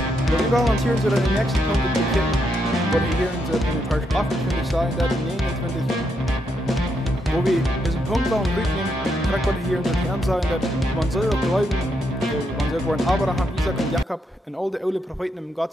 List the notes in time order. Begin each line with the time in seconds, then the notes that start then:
Already playing: C4 G4 E5
0.06 C2 C3
0.16 C2 C3, ride
0.25 D#2 D#3, kick
0.29 D#3, snare
0.38 snare, ride
0.45 C2 C3
0.55 C2 C3, ride
0.65 C2 C3, kick
0.75 C2 C3, ride
0.85 C2 C3
0.94 C2 C3, ride
1.04 C2 C3
1.08 snare
1.16 snare, ride
1.24 G2 G3, kick
1.34 C2 C3, ride
1.45 C2 C3
1.54 D#2 D#3, kick, ride
1.74 C2 C3, kick, ride
1.94 A#1 A#2, snare, ride
2.14 D#2 D#3, kick, ride
2.33 C2 C3, kick, ride
2.43 A#1 A#2
2.54 ride
2.65 snare
2.72 F2 F3, snare
2.83 G2 G3
2.93 floor tom
3.03 A#1 A#2
3.12 C2 C3, kick, crash
3.23 muted overdriven electric guitar stroke, muted picked electric bass stroke, muted distorted electric guitar stroke
3.32 C2 C3, closed hi-hat
3.42 C2 C3
3.53 C2 C3, snare, closed hi-hat
3.61 F2 F3, kick
3.71 C2 C3, closed hi-hat
3.81 C2 C3
3.91 C2 C3, kick, closed hi-hat
4.01 muted picked electric bass stroke, muted distorted electric guitar stroke, muted overdriven electric guitar stroke
4.11 D#2 D#3, kick, closed hi-hat
4.21 C2 C3
4.30 C2 C3, snare, closed hi-hat
4.41 C2 C3
4.50 C2 C3, kick, closed hi-hat
4.61 C2 C3
4.70 kick, closed hi-hat
4.80 C2 C3
4.90 C2 C3, closed hi-hat
5.00 C3 C4, kick
5.09 C2 C3, snare, closed hi-hat
5.30 closed hi-hat
5.39 C2 C3, kick
5.49 C2 C3, closed hi-hat
5.59 C2 C3
5.69 C2 C3, closed hi-hat
5.78 C2 C3
5.88 A#2 A#3, snare, closed hi-hat
5.98 C2 C3
6.08 muted overdriven electric guitar stroke, muted picked electric bass stroke, muted distorted electric guitar stroke, closed hi-hat
6.17 C2 C3
6.27 C2 C3, kick, closed hi-hat
6.37 muted picked electric bass stroke, muted overdriven electric guitar stroke, muted distorted electric guitar stroke
6.47 C2 C3, closed hi-hat
6.56 C2 C3
6.66 C2 C3, snare, closed hi-hat
6.76 F2 F3, kick
6.86 C2 C3, closed hi-hat
6.96 C2 C3
7.06 C2 C3, kick, closed hi-hat
7.17 muted picked electric bass stroke, muted overdriven electric guitar stroke, muted distorted electric guitar stroke
7.26 D#2 D#3, kick, closed hi-hat
7.36 C2 C3
7.46 C2 C3, snare, closed hi-hat
7.56 C2 C3
7.64 C2 C3, kick, closed hi-hat
7.75 C2 C3
7.85 kick, closed hi-hat
7.96 C2 C3
8.05 C2 C3, closed hi-hat
8.15 C3 C4, kick
8.25 C2 C3, snare, closed hi-hat
8.45 F2 F3, kick, closed hi-hat
8.65 D#2 D#3, kick, closed hi-hat
8.74 G2 G3
8.85 C2 C3, closed hi-hat
9.03 D#2 D#3, snare, closed hi-hat
9.24 G2 G3, kick, closed hi-hat
9.33 C2 C3
9.43 C2 C3, kick, closed hi-hat
9.54 muted distorted electric guitar stroke, muted overdriven electric guitar stroke, muted picked electric bass stroke
9.64 C2 C3, closed hi-hat
9.74 C2 C3
9.84 C2 C3, snare, closed hi-hat
9.93 F2 F3, kick
10.03 C2 C3, closed hi-hat
10.14 C2 C3
10.23 C2 C3, kick, closed hi-hat
10.33 muted overdriven electric guitar stroke, muted distorted electric guitar stroke, muted picked electric bass stroke
10.42 D#2 D#3, kick, closed hi-hat
10.53 C2 C3
10.62 C2 C3, snare, closed hi-hat
10.73 C2 C3
10.82 C2 C3, kick, closed hi-hat
10.92 C2 C3
11.02 kick, closed hi-hat
11.12 C2 C3
11.22 C2 C3, closed hi-hat
11.31 C3 C4, kick
11.41 C2 C3, snare, closed hi-hat
11.63 closed hi-hat
11.71 C2 C3, kick
11.80 C2 C3, closed hi-hat
11.91 C2 C3
12.01 C2 C3, closed hi-hat
12.12 C2 C3
12.21 A#2 A#3, snare, closed hi-hat
12.31 C2 C3
12.39 muted distorted electric guitar stroke, muted overdriven electric guitar stroke, muted picked electric bass stroke, closed hi-hat
12.51 C2 C3
12.60 C2 C3, kick, closed hi-hat
12.68 muted distorted electric guitar stroke, muted picked electric bass stroke, muted overdriven electric guitar stroke
12.79 C2 C3, closed hi-hat
12.90 C2 C3
12.99 C2 C3, snare, closed hi-hat
13.09 F2 F3, kick
13.19 C2 C3, closed hi-hat
13.28 C2 C3
13.38 C2 C3, kick, closed hi-hat
13.47 muted overdriven electric guitar stroke, muted distorted electric guitar stroke, muted picked electric bass stroke
13.57 D#2 D#3, kick, closed hi-hat
13.67 C2 C3
13.78 C2 C3, snare, closed hi-hat
13.87 C2 C3
13.96 C2 C3, kick, closed hi-hat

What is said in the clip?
Aber wir uns hier in so den nächsten Punkt auch bekicken, was hier in, so in Vers 28 sagen wird, in 29, wo wir diesen Punkt wollen rücknehmen, kriegt was hier in so Tieren sagen wird, man soll auch glauben, äh, man soll wollen Abraham, Isaac und Jakob und all die alten Propheten im Gott